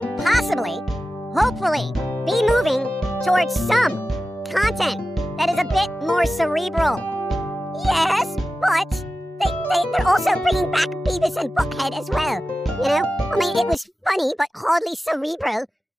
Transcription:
Already playing: steel-string acoustic guitar G2
0.02 steel-string acoustic guitar B3 G4
0.19 steel-string acoustic guitar D4 F4
0.34 steel-string acoustic guitar G3 G4, kick
0.88 steel-string acoustic guitar D3, kick
1.41 steel-string acoustic guitar A2, kick
1.76 steel-string acoustic guitar B2
1.95 steel-string acoustic guitar C3 G3 E4 G4 C5, kick
2.31 steel-string acoustic guitar C5
2.49 steel-string acoustic guitar G3 D5, kick
2.68 steel-string acoustic guitar C5
2.84 steel-string acoustic guitar G4 C5
3.02 steel-string acoustic guitar G3 D5, kick
3.20 steel-string acoustic guitar C5
3.37 steel-string acoustic guitar C5
3.56 steel-string acoustic guitar A#2 D5, kick
3.74 steel-string acoustic guitar C5
3.89 steel-string acoustic guitar A2 D5
4.10 steel-string acoustic guitar G2, kick
4.63 steel-string acoustic guitar G3, kick
4.99 steel-string acoustic guitar F4
5.17 steel-string acoustic guitar D3, kick
5.53 steel-string acoustic guitar F5
5.70 steel-string acoustic guitar G3 D5, kick
6.09 steel-string acoustic guitar A#4
6.24 steel-string acoustic guitar G2, kick
6.44 steel-string acoustic guitar G4
6.77 steel-string acoustic guitar G3, kick
6.97 steel-string acoustic guitar G4
7.12 steel-string acoustic guitar F4
7.30 steel-string acoustic guitar D3, kick
7.85 steel-string acoustic guitar G3, kick
8.19 steel-string acoustic guitar F4
8.38 steel-string acoustic guitar D3, kick
8.92 steel-string acoustic guitar F#4, kick
9.45 steel-string acoustic guitar D3 E5, kick
9.65 steel-string acoustic guitar D5
9.84 steel-string acoustic guitar B4
9.99 steel-string acoustic guitar F#4 A4, kick
10.18 steel-string acoustic guitar E4
10.35 steel-string acoustic guitar F#4
10.52 steel-string acoustic guitar D3, kick
11.06 kick
11.59 steel-string acoustic guitar D3, kick
12.12 steel-string acoustic guitar F#4 A4, kick
12.49 steel-string acoustic guitar C5
12.66 steel-string acoustic guitar G2 F5, kick
12.86 steel-string acoustic guitar G5
13.04 steel-string acoustic guitar F5
13.19 steel-string acoustic guitar G3 D5, kick
13.36 steel-string acoustic guitar G4
13.55 steel-string acoustic guitar G3 A#4

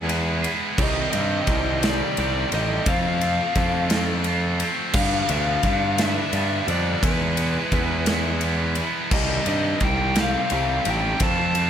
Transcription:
Already playing: picked electric bass E2
0.07 distorted electric guitar G#3 B3 E4 G#4, ride
0.42 distorted electric guitar B3 E4 G#4, ride
0.77 picked electric bass C2, distorted electric guitar C3 D#3 G3 C4 G4, lead electric guitar D#5, kick, crash
1.11 picked electric bass G2, distorted electric guitar C4 G4, lead electric guitar D#5, ride
1.16 distorted electric guitar G3
1.47 picked electric bass C2, distorted electric guitar D#3 G3 C4 G4, kick, ride
1.83 distorted electric guitar G3 C4 G4, lead electric guitar D5, snare, ride
2.17 picked electric bass C2, distorted electric guitar D#3 G3 C4 G4, ride
2.52 picked electric bass A1, distorted electric guitar G3 C4 G4, lead electric guitar D#5, ride
2.86 picked electric bass F2, distorted electric guitar F3 A3 C4 F4, lead electric guitar F5, kick, ride
3.21 distorted electric guitar A3 C4 F4, ride
3.55 picked electric bass F2, distorted electric guitar F3 A3 C4 F4, kick, ride
3.89 distorted electric guitar A3 C4 F4, snare, ride
4.24 distorted electric guitar F3 A3 C4 F4, ride
4.60 distorted electric guitar A3 C4 F4, ride
4.93 picked electric bass G2, distorted electric guitar G2 D3 G3 B3, lead electric guitar F5, kick, crash
4.98 distorted electric guitar D4
5.29 picked electric bass D2, distorted electric guitar G3 B3 D4, lead electric guitar F5, ride
5.63 picked electric bass G2, distorted electric guitar D3 G3 B3 D4, kick, ride
5.98 distorted electric guitar G3 B3 D4, lead electric guitar E5, snare, ride
6.33 picked electric bass G2, distorted electric guitar D3 G3 B3 D4, ride
6.68 picked electric bass F2, distorted electric guitar G3 B3 D4, lead electric guitar D5, ride
7.02 picked electric bass E2, distorted electric guitar E3 G#3 B3 E4, lead electric guitar B4, kick, ride
7.37 distorted electric guitar G#3 B3 E4, ride
7.72 picked electric bass E2, distorted electric guitar E3 G#3 B3 E4, kick, ride
8.06 distorted electric guitar G#3 B3 E4, snare, ride
8.41 distorted electric guitar E3 G#3 B3, ride
8.45 distorted electric guitar E4
8.75 distorted electric guitar B3 E4, ride
8.80 distorted electric guitar G#3
9.11 picked electric bass C2, distorted electric guitar C3 D#3 G3 C4 G4, lead electric guitar D#5, kick, crash
9.46 picked electric bass G2, distorted electric guitar G3 C4 G4, lead electric guitar D#5, ride
9.80 picked electric bass C2, distorted electric guitar D#3 G3 C4 G4, kick, ride
9.85 lead electric guitar G5
10.15 distorted electric guitar G3 C4 G4, snare, ride
10.21 lead electric guitar F5
10.50 picked electric bass C2, distorted electric guitar D#3 G3 C4 G4, ride
10.85 picked electric bass A1, distorted electric guitar C4 G4, ride
10.89 distorted electric guitar G3, lead electric guitar G5
11.20 picked electric bass F2, distorted electric guitar F3 A3 C4 F4, lead electric guitar A5, kick, ride
11.54 distorted electric guitar A3 C4 F4, ride

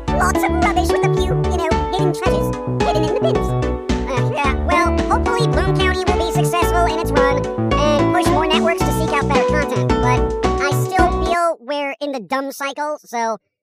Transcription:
0.08 analog synth bass D2, synth pluck D4 F#4 A4, kick, closed hi-hat
0.21 analog synth bass D2
0.35 synth pluck D4 F#4 G#4, hollow-body jazz guitar E4, closed hi-hat
0.49 analog synth bass D2
0.62 synth pluck D4 F#4 A4, kick, snare, closed hi-hat
0.76 analog synth bass D2
0.89 synth pluck D4 F#4 A4, hollow-body jazz guitar F#4, closed hi-hat
1.03 analog synth bass D3
1.17 analog synth bass D2, synth pluck D4 F#4 A4, kick, closed hi-hat
1.30 analog synth bass D3
1.44 analog synth bass D2, synth pluck D4 F#4 A4, closed hi-hat
1.71 analog synth bass D2, synth pluck D4 F#4 A4, hollow-body jazz guitar A4, kick, snare, closed hi-hat
1.99 analog synth bass D3, synth pluck D4 F#4 A4, closed hi-hat
2.26 analog synth bass B1, synth pluck B3 D4 A4, hollow-body jazz guitar B4, kick, closed hi-hat
2.40 analog synth bass B1
2.53 synth pluck B3 D4 G#4, closed hi-hat
2.67 analog synth bass B1
2.80 synth pluck B3 D4 A4, hollow-body jazz guitar G#4, kick, snare, closed hi-hat
2.94 analog synth bass B1
3.07 synth pluck B3 D4 A4, closed hi-hat
3.21 analog synth bass B2
3.35 analog synth bass B1, synth pluck B3 D4 A4, hollow-body jazz guitar F#4, kick, closed hi-hat
3.49 analog synth bass B2
3.62 analog synth bass B1, synth pluck B3 D4 A4, closed hi-hat
3.89 analog synth bass B1, synth pluck B3 D4 A4, kick, snare, closed hi-hat
4.17 analog synth bass B2, synth pluck B3 D4 A4, closed hi-hat
4.44 analog synth bass D2, synth pluck A3 D4 F#4, kick, closed hi-hat
4.58 analog synth bass D2
4.71 synth pluck A3 D4 F#4, hollow-body jazz guitar E4, closed hi-hat
4.85 analog synth bass D2
4.98 synth pluck A3 D4 F#4, kick, snare, clap, closed hi-hat
5.12 analog synth bass D2
5.26 synth pluck A3 D4 G#4, hollow-body jazz guitar F#4, closed hi-hat
5.40 analog synth bass D3
5.53 analog synth bass D2, synth pluck A3 D4 F#4, kick, closed hi-hat
5.67 analog synth bass D3
5.80 analog synth bass D2, synth pluck A3 D4 F#4, closed hi-hat
6.07 analog synth bass D2, synth pluck A3 D4 F#4, hollow-body jazz guitar A4, kick, snare, clap, closed hi-hat
6.35 analog synth bass D3, synth pluck A3 D4 A4, closed hi-hat
6.62 analog synth bass A1, synth pluck A3 C#4 F#4, hollow-body jazz guitar A4, kick, closed hi-hat
6.76 analog synth bass A1
6.89 synth pluck A3 C#4 F#4, closed hi-hat
7.03 analog synth bass A1
7.17 synth pluck A3 C#4 F#4, hollow-body jazz guitar B4, kick, snare, clap, closed hi-hat
7.31 analog synth bass A1
7.44 synth pluck A3 C#4 F#4, closed hi-hat
7.58 analog synth bass A2
7.71 analog synth bass A1, synth pluck A3 C#4 F#4, hollow-body jazz guitar C#5, kick, closed hi-hat
7.85 analog synth bass A2
7.99 analog synth bass A1, synth pluck A3 C#4 F#4, hollow-body jazz guitar E4, closed hi-hat
8.26 analog synth bass A1, synth pluck A3 C#4 F#4, hollow-body jazz guitar F#4, kick, snare, clap, closed hi-hat
8.53 analog synth bass A2, synth pluck A3 C#4 F#4, open hi-hat
8.80 analog synth bass B1, synth pluck A3 B3 D4 F#4, hollow-body jazz guitar A4, kick, closed hi-hat, crash
8.94 analog synth bass B1, closed hi-hat
9.08 synth pluck A3 B3 D4 F#4, closed hi-hat
9.21 analog synth bass B1, closed hi-hat
9.35 synth pluck A3 B3 D4 F#4, hollow-body jazz guitar B4, snare, clap, closed hi-hat
9.48 analog synth bass B1, closed hi-hat
9.62 synth pluck A3 B3 D4 F#4, closed hi-hat
9.76 analog synth bass B2, closed hi-hat
9.90 analog synth bass B1, synth pluck A3 B3 D4 F#4, hollow-body jazz guitar A4, kick, closed hi-hat
10.03 analog synth bass B2, closed hi-hat
10.17 analog synth bass B1, synth pluck A3 B3 D4 F#4, kick, closed hi-hat
10.30 closed hi-hat
10.44 analog synth bass B1, synth pluck A3 B3 D4 F#4, hollow-body jazz guitar F#4, snare, clap, closed hi-hat
10.58 closed hi-hat
10.71 analog synth bass B2, synth pluck A3 B3 D4 F#4, closed hi-hat
10.85 closed hi-hat
10.99 analog synth bass B1, synth pluck A3 B3 D4 F#4, hollow-body jazz guitar F#4, kick, closed hi-hat
11.12 analog synth bass B1, closed hi-hat
11.26 synth pluck A3 B3 D4 F#4, closed hi-hat

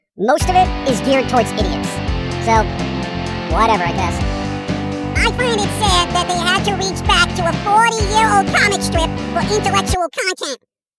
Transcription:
0.40 picked electric bass G1, twelve-string acoustic guitar G2 D3 G3 B3 D4 G4, overdriven electric guitar B4, kick, closed hi-hat
0.63 twelve-string acoustic guitar G3 B3 D4 G4, kick, closed hi-hat
0.88 picked electric bass D2, twelve-string acoustic guitar G3 B3 D4 G4, overdriven electric guitar B4, snare, closed hi-hat
1.12 twelve-string acoustic guitar G3 B3 D4 G4, overdriven electric guitar B4, closed hi-hat
1.24 picked electric bass G1
1.35 twelve-string acoustic guitar G2 D3 G3 B3 D4 G4, overdriven electric guitar B4, closed hi-hat
1.60 picked electric bass G2, kick, closed hi-hat
1.83 twelve-string acoustic guitar G3 B3 D4 G4, overdriven electric guitar B4, snare, closed hi-hat
1.96 picked electric bass G1
2.06 picked electric bass F1, overdriven electric guitar F3 A3, twelve-string acoustic guitar C4 F4 A4, kick, closed hi-hat
2.30 twelve-string acoustic guitar F3 C4 F4 A4, overdriven electric guitar A3, closed hi-hat
2.54 twelve-string acoustic guitar C4 F4 A4, kick, closed hi-hat
2.68 snare
2.77 picked electric bass C2, twelve-string acoustic guitar F3 C4 F4 A4, overdriven electric guitar A3, snare, closed hi-hat
3.02 overdriven electric guitar F3 A3 C4 F4 A4, closed hi-hat
3.14 picked electric bass F1
3.25 twelve-string acoustic guitar F3 C4 F4 A4, overdriven electric guitar A3, closed hi-hat
3.50 picked electric bass F2, kick, closed hi-hat
3.72 twelve-string acoustic guitar F3 C4 F4 A4, overdriven electric guitar A3, snare, closed hi-hat
3.86 picked electric bass C2, high tom
3.97 overdriven electric guitar F3 A3 C4 F4 A4, closed hi-hat, mid tom
4.10 floor tom
4.20 picked electric bass G1, twelve-string acoustic guitar G2 D3 G3 B3 D4 B4, kick, open hi-hat, crash
4.42 picked electric bass G1, twelve-string acoustic guitar G3 B3 D4 B4, open hi-hat
4.66 picked electric bass G1, twelve-string acoustic guitar G2 D3 G3 B3 D4 B4, snare, open hi-hat
4.89 twelve-string acoustic guitar G3 B3 D4 B4, open hi-hat
5.03 picked electric bass G1
5.14 twelve-string acoustic guitar G3 B3 D4 B4, kick, open hi-hat
5.28 picked electric bass G1
5.38 picked electric bass D2, twelve-string acoustic guitar G3 B3 D4 B4, open hi-hat
5.61 picked electric bass G1, twelve-string acoustic guitar G2 D3 G3 B3 D4 B4, snare, open hi-hat
5.85 picked electric bass F1, twelve-string acoustic guitar F3 C4 F4 A4, overdriven electric guitar A3, kick, open hi-hat
6.09 picked electric bass D2, overdriven electric guitar F3 A3 C4, open hi-hat
6.33 picked electric bass D2, overdriven electric guitar F3 A3, twelve-string acoustic guitar C4 F4 A4, open hi-hat
6.57 picked electric bass F1, twelve-string acoustic guitar F3 C4 F4 A4, overdriven electric guitar A3, snare, open hi-hat
6.81 overdriven electric guitar F3 A3, twelve-string acoustic guitar C4 F4 A4, open hi-hat
6.93 picked electric bass F1
7.04 twelve-string acoustic guitar F3 C4 F4 A4, overdriven electric guitar A3, kick, open hi-hat
7.16 picked electric bass F1
7.27 overdriven electric guitar F3 A3, twelve-string acoustic guitar C4 F4 A4, open hi-hat
7.40 picked electric bass C2
7.51 twelve-string acoustic guitar F3 C4 F4 A4, overdriven electric guitar A3, snare, open hi-hat
7.76 overdriven electric guitar F3 A3, open hi-hat
7.99 picked electric bass G1, twelve-string acoustic guitar G2 D3 G3 B3 D4 B4, kick, open hi-hat
8.22 picked electric bass G1, twelve-string acoustic guitar G3 B3 D4 B4, open hi-hat
8.45 picked electric bass G1, twelve-string acoustic guitar G2 D3 G3 B3 D4 B4, snare, open hi-hat
8.68 twelve-string acoustic guitar G3 B3 D4 B4, open hi-hat
8.82 picked electric bass G1
8.92 twelve-string acoustic guitar G3 B3 D4 B4, kick, open hi-hat
9.05 picked electric bass G1
9.16 picked electric bass D2, twelve-string acoustic guitar G3 B3 D4 B4, open hi-hat
9.41 picked electric bass G1, twelve-string acoustic guitar G2 D3 G3 B3 D4 B4, snare, open hi-hat
9.64 picked electric bass G1, overdriven electric guitar G3 D4, snare, open hi-hat
9.87 picked electric bass A1, twelve-string acoustic guitar A2 E3 A3 C4 E4 A4, overdriven electric guitar C5, kick, open hi-hat

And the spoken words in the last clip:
most of it is geared towards idiots. So, whatever, I guess. I find it sad that they had to reach back to a 40 year old comic strip for intellectual content.